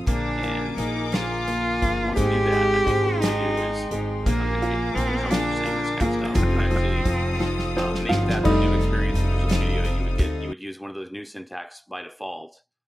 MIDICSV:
0, 0, Header, 1, 7, 480
1, 0, Start_track
1, 0, Tempo, 698487
1, 51, Time_signature, 6, 3, 24, 8
1, 7235, End_track
2, 0, Start_track
2, 0, Title_t, "String section"
2, 0, Program_c, 0, 48
2, 40, Note_on_c, 0, 70, 64
2, 40, Note_on_c, 0, 80, 63
2, 44, Note_on_c, 0, 86, 83
2, 1471, Note_off_c, 0, 70, 0
2, 1471, Note_off_c, 0, 80, 0
2, 1473, Note_off_c, 0, 86, 0
2, 1488, Note_on_c, 0, 84, 72
2, 1491, Note_on_c, 0, 56, 68
2, 1494, Note_on_c, 0, 79, 65
2, 2915, Note_off_c, 0, 84, 0
2, 2916, Note_off_c, 0, 56, 0
2, 2918, Note_off_c, 0, 79, 0
2, 2932, Note_on_c, 0, 80, 66
2, 2935, Note_on_c, 0, 70, 75
2, 2936, Note_on_c, 0, 86, 81
2, 4356, Note_off_c, 0, 80, 0
2, 4357, Note_off_c, 0, 70, 0
2, 4358, Note_off_c, 0, 86, 0
2, 4372, Note_on_c, 0, 77, 64
2, 4374, Note_on_c, 0, 87, 89
2, 4375, Note_on_c, 0, 69, 76
2, 5784, Note_off_c, 0, 69, 0
2, 5790, Note_off_c, 0, 87, 0
2, 5791, Note_off_c, 0, 77, 0
2, 5793, Note_on_c, 0, 69, 73
2, 5798, Note_on_c, 0, 87, 80
2, 5799, Note_on_c, 0, 77, 68
2, 7225, Note_off_c, 0, 69, 0
2, 7228, Note_off_c, 0, 87, 0
2, 7229, Note_off_c, 0, 77, 0
2, 7235, End_track
3, 0, Start_track
3, 0, Title_t, "Cello"
3, 0, Program_c, 1, 42
3, 68, Note_on_c, 1, 62, 80
3, 512, Note_off_c, 1, 62, 0
3, 537, Note_on_c, 1, 63, 75
3, 781, Note_on_c, 1, 65, 87
3, 791, Note_off_c, 1, 63, 0
3, 1483, Note_off_c, 1, 65, 0
3, 1488, Note_on_c, 1, 67, 104
3, 2197, Note_on_c, 1, 63, 89
3, 2207, Note_off_c, 1, 67, 0
3, 2744, Note_off_c, 1, 63, 0
3, 2918, Note_on_c, 1, 58, 93
3, 3400, Note_on_c, 1, 60, 84
3, 3410, Note_off_c, 1, 58, 0
3, 3640, Note_on_c, 1, 62, 84
3, 3650, Note_off_c, 1, 60, 0
3, 4125, Note_on_c, 1, 58, 76
3, 4135, Note_off_c, 1, 62, 0
3, 4364, Note_on_c, 1, 60, 79
3, 4374, Note_off_c, 1, 58, 0
3, 5326, Note_off_c, 1, 60, 0
3, 7235, End_track
4, 0, Start_track
4, 0, Title_t, "Steel-string acoustic guitar"
4, 0, Program_c, 2, 25
4, 44, Note_on_c, 2, 46, 74
4, 47, Note_on_c, 2, 50, 66
4, 52, Note_on_c, 2, 53, 70
4, 53, Note_on_c, 2, 58, 68
4, 55, Note_on_c, 2, 68, 76
4, 56, Note_on_c, 2, 62, 75
4, 516, Note_off_c, 2, 53, 0
4, 524, Note_off_c, 2, 58, 0
4, 524, Note_on_c, 2, 53, 48
4, 527, Note_off_c, 2, 46, 0
4, 529, Note_off_c, 2, 50, 0
4, 533, Note_off_c, 2, 62, 0
4, 533, Note_on_c, 2, 58, 53
4, 539, Note_off_c, 2, 68, 0
4, 542, Note_on_c, 2, 68, 57
4, 760, Note_off_c, 2, 68, 0
4, 765, Note_off_c, 2, 53, 0
4, 765, Note_off_c, 2, 58, 0
4, 768, Note_on_c, 2, 68, 55
4, 770, Note_on_c, 2, 62, 50
4, 773, Note_on_c, 2, 58, 51
4, 774, Note_on_c, 2, 53, 49
4, 776, Note_on_c, 2, 50, 54
4, 779, Note_on_c, 2, 46, 43
4, 1243, Note_off_c, 2, 68, 0
4, 1245, Note_on_c, 2, 68, 46
4, 1247, Note_off_c, 2, 62, 0
4, 1252, Note_off_c, 2, 53, 0
4, 1252, Note_off_c, 2, 58, 0
4, 1253, Note_off_c, 2, 50, 0
4, 1255, Note_off_c, 2, 46, 0
4, 1255, Note_on_c, 2, 62, 48
4, 1259, Note_on_c, 2, 58, 45
4, 1264, Note_on_c, 2, 53, 41
4, 1482, Note_off_c, 2, 53, 0
4, 1485, Note_on_c, 2, 56, 73
4, 1486, Note_off_c, 2, 58, 0
4, 1488, Note_off_c, 2, 68, 0
4, 1488, Note_on_c, 2, 60, 80
4, 1491, Note_off_c, 2, 62, 0
4, 1494, Note_on_c, 2, 63, 78
4, 1496, Note_on_c, 2, 67, 77
4, 1967, Note_off_c, 2, 56, 0
4, 1967, Note_off_c, 2, 60, 0
4, 1970, Note_on_c, 2, 56, 50
4, 1972, Note_off_c, 2, 63, 0
4, 1973, Note_off_c, 2, 67, 0
4, 1975, Note_on_c, 2, 60, 62
4, 1981, Note_on_c, 2, 63, 54
4, 1985, Note_on_c, 2, 67, 53
4, 2205, Note_off_c, 2, 67, 0
4, 2209, Note_off_c, 2, 63, 0
4, 2210, Note_off_c, 2, 56, 0
4, 2213, Note_off_c, 2, 60, 0
4, 2213, Note_on_c, 2, 67, 60
4, 2217, Note_on_c, 2, 63, 51
4, 2221, Note_on_c, 2, 60, 50
4, 2223, Note_on_c, 2, 56, 51
4, 2679, Note_off_c, 2, 67, 0
4, 2687, Note_on_c, 2, 67, 50
4, 2691, Note_off_c, 2, 63, 0
4, 2695, Note_off_c, 2, 60, 0
4, 2699, Note_on_c, 2, 63, 49
4, 2706, Note_on_c, 2, 60, 43
4, 2708, Note_off_c, 2, 56, 0
4, 2929, Note_off_c, 2, 67, 0
4, 2930, Note_on_c, 2, 46, 66
4, 2933, Note_on_c, 2, 50, 75
4, 2935, Note_off_c, 2, 60, 0
4, 2935, Note_off_c, 2, 63, 0
4, 2936, Note_on_c, 2, 53, 82
4, 2938, Note_on_c, 2, 58, 77
4, 2942, Note_on_c, 2, 62, 82
4, 2943, Note_on_c, 2, 68, 76
4, 3405, Note_off_c, 2, 53, 0
4, 3407, Note_off_c, 2, 58, 0
4, 3408, Note_on_c, 2, 53, 58
4, 3410, Note_off_c, 2, 46, 0
4, 3412, Note_off_c, 2, 50, 0
4, 3412, Note_off_c, 2, 62, 0
4, 3415, Note_on_c, 2, 58, 52
4, 3417, Note_off_c, 2, 68, 0
4, 3420, Note_on_c, 2, 62, 58
4, 3424, Note_on_c, 2, 68, 59
4, 3639, Note_off_c, 2, 68, 0
4, 3643, Note_off_c, 2, 62, 0
4, 3647, Note_off_c, 2, 58, 0
4, 3647, Note_on_c, 2, 68, 53
4, 3649, Note_off_c, 2, 53, 0
4, 3651, Note_on_c, 2, 62, 65
4, 3655, Note_on_c, 2, 58, 50
4, 3656, Note_on_c, 2, 53, 55
4, 3658, Note_on_c, 2, 46, 49
4, 3658, Note_on_c, 2, 50, 47
4, 4117, Note_off_c, 2, 68, 0
4, 4124, Note_off_c, 2, 62, 0
4, 4125, Note_on_c, 2, 68, 53
4, 4128, Note_off_c, 2, 58, 0
4, 4132, Note_on_c, 2, 62, 54
4, 4134, Note_off_c, 2, 46, 0
4, 4134, Note_off_c, 2, 50, 0
4, 4136, Note_on_c, 2, 58, 46
4, 4139, Note_off_c, 2, 53, 0
4, 4142, Note_on_c, 2, 53, 42
4, 4351, Note_off_c, 2, 53, 0
4, 4359, Note_on_c, 2, 53, 80
4, 4363, Note_off_c, 2, 58, 0
4, 4365, Note_off_c, 2, 62, 0
4, 4366, Note_on_c, 2, 60, 78
4, 4367, Note_off_c, 2, 68, 0
4, 4368, Note_on_c, 2, 63, 82
4, 4372, Note_on_c, 2, 69, 78
4, 4838, Note_off_c, 2, 53, 0
4, 4841, Note_on_c, 2, 53, 56
4, 4845, Note_off_c, 2, 60, 0
4, 4848, Note_on_c, 2, 60, 55
4, 4849, Note_off_c, 2, 63, 0
4, 4852, Note_on_c, 2, 63, 68
4, 4854, Note_off_c, 2, 69, 0
4, 4857, Note_on_c, 2, 69, 61
4, 5077, Note_off_c, 2, 69, 0
4, 5081, Note_off_c, 2, 63, 0
4, 5085, Note_off_c, 2, 53, 0
4, 5086, Note_off_c, 2, 60, 0
4, 5086, Note_on_c, 2, 69, 67
4, 5089, Note_on_c, 2, 63, 63
4, 5094, Note_on_c, 2, 60, 53
4, 5096, Note_on_c, 2, 53, 54
4, 5556, Note_off_c, 2, 69, 0
4, 5559, Note_on_c, 2, 69, 62
4, 5566, Note_off_c, 2, 63, 0
4, 5569, Note_on_c, 2, 63, 53
4, 5573, Note_off_c, 2, 60, 0
4, 5576, Note_on_c, 2, 60, 52
4, 5590, Note_off_c, 2, 53, 0
4, 5800, Note_off_c, 2, 60, 0
4, 5804, Note_off_c, 2, 69, 0
4, 5805, Note_off_c, 2, 63, 0
4, 5805, Note_on_c, 2, 53, 87
4, 5808, Note_on_c, 2, 60, 76
4, 5813, Note_on_c, 2, 63, 86
4, 5817, Note_on_c, 2, 69, 87
4, 6033, Note_off_c, 2, 69, 0
4, 6041, Note_on_c, 2, 69, 56
4, 6045, Note_off_c, 2, 63, 0
4, 6046, Note_off_c, 2, 53, 0
4, 6048, Note_off_c, 2, 60, 0
4, 6053, Note_on_c, 2, 63, 59
4, 6060, Note_on_c, 2, 60, 48
4, 6279, Note_off_c, 2, 60, 0
4, 6282, Note_on_c, 2, 53, 69
4, 6283, Note_off_c, 2, 63, 0
4, 6285, Note_off_c, 2, 69, 0
4, 6288, Note_on_c, 2, 60, 69
4, 6291, Note_on_c, 2, 63, 69
4, 6297, Note_on_c, 2, 69, 75
4, 6510, Note_off_c, 2, 69, 0
4, 6516, Note_off_c, 2, 63, 0
4, 6518, Note_off_c, 2, 60, 0
4, 6518, Note_on_c, 2, 69, 75
4, 6521, Note_off_c, 2, 53, 0
4, 6524, Note_on_c, 2, 63, 67
4, 6526, Note_on_c, 2, 60, 57
4, 6529, Note_on_c, 2, 53, 55
4, 6755, Note_off_c, 2, 53, 0
4, 6759, Note_off_c, 2, 60, 0
4, 6763, Note_off_c, 2, 69, 0
4, 6763, Note_on_c, 2, 53, 65
4, 6764, Note_off_c, 2, 63, 0
4, 6767, Note_on_c, 2, 60, 69
4, 6772, Note_on_c, 2, 63, 65
4, 6778, Note_on_c, 2, 69, 73
4, 6994, Note_off_c, 2, 69, 0
4, 7002, Note_on_c, 2, 69, 67
4, 7004, Note_off_c, 2, 63, 0
4, 7005, Note_off_c, 2, 53, 0
4, 7008, Note_off_c, 2, 60, 0
4, 7012, Note_on_c, 2, 63, 57
4, 7019, Note_on_c, 2, 60, 51
4, 7235, Note_off_c, 2, 60, 0
4, 7235, Note_off_c, 2, 63, 0
4, 7235, Note_off_c, 2, 69, 0
4, 7235, End_track
5, 0, Start_track
5, 0, Title_t, "Grand piano"
5, 0, Program_c, 3, 0
5, 0, Control_c, 3, 64, 127
5, 53, Note_on_c, 3, 58, 54
5, 61, Control_c, 3, 64, 0
5, 195, Control_c, 3, 64, 127
5, 286, Note_off_c, 3, 58, 0
5, 296, Note_on_c, 3, 58, 50
5, 527, Note_off_c, 3, 58, 0
5, 537, Note_on_c, 3, 58, 49
5, 763, Note_off_c, 3, 58, 0
5, 774, Note_on_c, 3, 58, 51
5, 1004, Note_off_c, 3, 58, 0
5, 1015, Note_on_c, 3, 58, 48
5, 1240, Note_off_c, 3, 58, 0
5, 1250, Note_on_c, 3, 58, 50
5, 1483, Note_off_c, 3, 58, 0
5, 1484, Note_on_c, 3, 56, 58
5, 1500, Control_c, 3, 64, 0
5, 1604, Control_c, 3, 64, 127
5, 1721, Note_off_c, 3, 56, 0
5, 1731, Note_on_c, 3, 56, 56
5, 1956, Note_off_c, 3, 56, 0
5, 1966, Note_on_c, 3, 56, 49
5, 2202, Note_off_c, 3, 56, 0
5, 2212, Note_on_c, 3, 56, 51
5, 2444, Note_off_c, 3, 56, 0
5, 2454, Note_on_c, 3, 56, 48
5, 2683, Note_off_c, 3, 56, 0
5, 2693, Note_on_c, 3, 56, 52
5, 2925, Note_off_c, 3, 56, 0
5, 2931, Note_on_c, 3, 58, 61
5, 2940, Control_c, 3, 64, 0
5, 3046, Control_c, 3, 64, 127
5, 3176, Note_on_c, 3, 65, 53
5, 3401, Note_off_c, 3, 58, 0
5, 3411, Note_on_c, 3, 58, 47
5, 3639, Note_off_c, 3, 65, 0
5, 3649, Note_on_c, 3, 65, 49
5, 3876, Note_off_c, 3, 58, 0
5, 3886, Note_on_c, 3, 58, 48
5, 4120, Note_off_c, 3, 65, 0
5, 4131, Note_on_c, 3, 65, 50
5, 4353, Note_off_c, 3, 58, 0
5, 4363, Note_off_c, 3, 65, 0
5, 4364, Note_on_c, 3, 53, 59
5, 4379, Control_c, 3, 64, 0
5, 4487, Control_c, 3, 64, 127
5, 4598, Note_off_c, 3, 53, 0
5, 4608, Note_on_c, 3, 53, 51
5, 4838, Note_off_c, 3, 53, 0
5, 4849, Note_on_c, 3, 53, 48
5, 5076, Note_off_c, 3, 53, 0
5, 5087, Note_on_c, 3, 53, 55
5, 5326, Note_off_c, 3, 53, 0
5, 5336, Note_on_c, 3, 53, 52
5, 5337, Note_on_c, 3, 72, 66
5, 5548, Note_off_c, 3, 53, 0
5, 5556, Note_off_c, 3, 72, 0
5, 5558, Note_on_c, 3, 53, 54
5, 5560, Note_on_c, 3, 77, 70
5, 5787, Note_off_c, 3, 77, 0
5, 5796, Note_off_c, 3, 53, 0
5, 5797, Note_on_c, 3, 55, 53
5, 5803, Note_on_c, 3, 57, 48
5, 5807, Note_on_c, 3, 63, 57
5, 5818, Control_c, 3, 64, 0
5, 5952, Control_c, 3, 64, 127
5, 6495, Note_off_c, 3, 55, 0
5, 6498, Note_off_c, 3, 57, 0
5, 6500, Note_off_c, 3, 63, 0
5, 7235, End_track
6, 0, Start_track
6, 0, Title_t, "Upright bass"
6, 0, Program_c, 4, 32
6, 48, Note_on_c, 4, 34, 84
6, 502, Note_off_c, 4, 34, 0
6, 529, Note_on_c, 4, 34, 89
6, 1223, Note_off_c, 4, 34, 0
6, 1252, Note_on_c, 4, 31, 73
6, 1477, Note_off_c, 4, 31, 0
6, 1491, Note_on_c, 4, 32, 93
6, 1943, Note_off_c, 4, 32, 0
6, 1971, Note_on_c, 4, 32, 91
6, 2663, Note_off_c, 4, 32, 0
6, 2687, Note_on_c, 4, 32, 80
6, 2914, Note_off_c, 4, 32, 0
6, 2929, Note_on_c, 4, 34, 96
6, 3382, Note_off_c, 4, 34, 0
6, 3406, Note_on_c, 4, 34, 92
6, 4100, Note_off_c, 4, 34, 0
6, 4129, Note_on_c, 4, 31, 83
6, 4355, Note_off_c, 4, 31, 0
6, 4364, Note_on_c, 4, 29, 99
6, 4819, Note_off_c, 4, 29, 0
6, 4848, Note_on_c, 4, 29, 84
6, 5541, Note_off_c, 4, 29, 0
6, 5563, Note_on_c, 4, 31, 96
6, 5792, Note_off_c, 4, 31, 0
6, 5806, Note_on_c, 4, 29, 96
6, 6260, Note_off_c, 4, 29, 0
6, 6280, Note_on_c, 4, 29, 93
6, 6976, Note_off_c, 4, 29, 0
6, 7002, Note_on_c, 4, 38, 88
6, 7230, Note_off_c, 4, 38, 0
6, 7235, End_track
7, 0, Start_track
7, 0, Title_t, "Drums"
7, 50, Note_on_c, 9, 36, 99
7, 50, Note_on_c, 9, 42, 74
7, 118, Note_off_c, 9, 42, 0
7, 119, Note_off_c, 9, 36, 0
7, 294, Note_on_c, 9, 42, 38
7, 363, Note_off_c, 9, 42, 0
7, 536, Note_on_c, 9, 42, 74
7, 604, Note_off_c, 9, 42, 0
7, 770, Note_on_c, 9, 42, 75
7, 783, Note_on_c, 9, 38, 103
7, 839, Note_off_c, 9, 42, 0
7, 851, Note_off_c, 9, 38, 0
7, 1013, Note_on_c, 9, 42, 52
7, 1082, Note_off_c, 9, 42, 0
7, 1252, Note_on_c, 9, 42, 62
7, 1253, Note_on_c, 9, 36, 80
7, 1321, Note_off_c, 9, 42, 0
7, 1322, Note_off_c, 9, 36, 0
7, 1491, Note_on_c, 9, 42, 77
7, 1493, Note_on_c, 9, 36, 95
7, 1559, Note_off_c, 9, 42, 0
7, 1561, Note_off_c, 9, 36, 0
7, 1734, Note_on_c, 9, 42, 40
7, 1803, Note_off_c, 9, 42, 0
7, 1972, Note_on_c, 9, 36, 81
7, 1976, Note_on_c, 9, 42, 70
7, 2040, Note_off_c, 9, 36, 0
7, 2044, Note_off_c, 9, 42, 0
7, 2212, Note_on_c, 9, 42, 88
7, 2224, Note_on_c, 9, 38, 97
7, 2281, Note_off_c, 9, 42, 0
7, 2293, Note_off_c, 9, 38, 0
7, 2454, Note_on_c, 9, 42, 49
7, 2523, Note_off_c, 9, 42, 0
7, 2688, Note_on_c, 9, 42, 69
7, 2757, Note_off_c, 9, 42, 0
7, 2930, Note_on_c, 9, 36, 109
7, 2930, Note_on_c, 9, 42, 78
7, 2998, Note_off_c, 9, 36, 0
7, 2999, Note_off_c, 9, 42, 0
7, 3176, Note_on_c, 9, 42, 45
7, 3245, Note_off_c, 9, 42, 0
7, 3417, Note_on_c, 9, 42, 74
7, 3486, Note_off_c, 9, 42, 0
7, 3647, Note_on_c, 9, 42, 86
7, 3659, Note_on_c, 9, 38, 103
7, 3716, Note_off_c, 9, 42, 0
7, 3728, Note_off_c, 9, 38, 0
7, 3888, Note_on_c, 9, 42, 48
7, 3957, Note_off_c, 9, 42, 0
7, 4124, Note_on_c, 9, 42, 66
7, 4129, Note_on_c, 9, 36, 86
7, 4192, Note_off_c, 9, 42, 0
7, 4198, Note_off_c, 9, 36, 0
7, 4363, Note_on_c, 9, 42, 88
7, 4367, Note_on_c, 9, 36, 110
7, 4432, Note_off_c, 9, 42, 0
7, 4436, Note_off_c, 9, 36, 0
7, 4609, Note_on_c, 9, 42, 42
7, 4678, Note_off_c, 9, 42, 0
7, 4848, Note_on_c, 9, 36, 84
7, 4848, Note_on_c, 9, 42, 69
7, 4917, Note_off_c, 9, 36, 0
7, 4917, Note_off_c, 9, 42, 0
7, 5095, Note_on_c, 9, 38, 52
7, 5164, Note_off_c, 9, 38, 0
7, 5215, Note_on_c, 9, 38, 50
7, 5284, Note_off_c, 9, 38, 0
7, 5338, Note_on_c, 9, 38, 69
7, 5407, Note_off_c, 9, 38, 0
7, 5459, Note_on_c, 9, 38, 68
7, 5528, Note_off_c, 9, 38, 0
7, 5576, Note_on_c, 9, 38, 92
7, 5645, Note_off_c, 9, 38, 0
7, 5699, Note_on_c, 9, 38, 81
7, 5768, Note_off_c, 9, 38, 0
7, 5808, Note_on_c, 9, 36, 104
7, 5808, Note_on_c, 9, 49, 92
7, 5877, Note_off_c, 9, 36, 0
7, 5877, Note_off_c, 9, 49, 0
7, 6053, Note_on_c, 9, 42, 40
7, 6121, Note_off_c, 9, 42, 0
7, 6290, Note_on_c, 9, 42, 84
7, 6359, Note_off_c, 9, 42, 0
7, 6524, Note_on_c, 9, 42, 91
7, 6536, Note_on_c, 9, 38, 102
7, 6593, Note_off_c, 9, 42, 0
7, 6605, Note_off_c, 9, 38, 0
7, 6766, Note_on_c, 9, 42, 53
7, 6834, Note_off_c, 9, 42, 0
7, 6998, Note_on_c, 9, 42, 73
7, 7005, Note_on_c, 9, 36, 90
7, 7067, Note_off_c, 9, 42, 0
7, 7074, Note_off_c, 9, 36, 0
7, 7235, End_track
0, 0, End_of_file